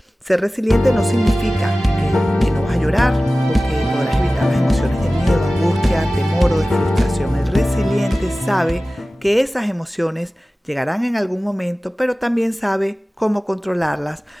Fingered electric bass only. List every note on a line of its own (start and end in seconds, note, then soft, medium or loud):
0.71 0.91 G1 medium
0.99 1.19 G2 loud
1.27 1.47 G1 medium
1.55 1.75 G2 loud
1.85 2.05 G1 loud
2.11 2.23 G2 medium
2.27 2.37 G2 medium
2.41 2.61 G1 loud
2.69 2.89 B1 loud
2.98 3.18 C2 loud
3.26 3.46 C3 loud
3.56 3.84 C2 loud
3.83 4.03 C3 medium
4.13 4.33 C2 loud
4.41 4.52 C3 medium
4.55 4.65 C3 loud
4.70 4.90 C2 loud
4.98 5.18 F#1 medium
5.27 5.47 G1 loud
5.55 5.75 G2 loud
5.84 6.04 G1 medium
6.13 6.33 G2 medium
6.42 6.62 G1 loud
6.70 6.80 G2 medium
6.85 6.94 G2 medium
6.98 7.18 G1 loud
7.27 7.47 B1 medium
7.55 7.86 C2 loud
7.84 8.04 C3 loud
8.12 8.32 C2 medium
8.41 8.61 C3 loud
8.69 8.89 C2 loud
8.98 9.08 C3 medium
9.13 9.22 C3 loud
9.26 9.45 C2 medium
9.54 9.74 B1 medium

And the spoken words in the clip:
ser resiliente no significa que, que no vas a llorar o que podrás evitar las emociones de miedo, angustia, temor o de frustración. El resiliente sabe que esas emociones llegarán en algún momento, pero también sabe cómo controlarlas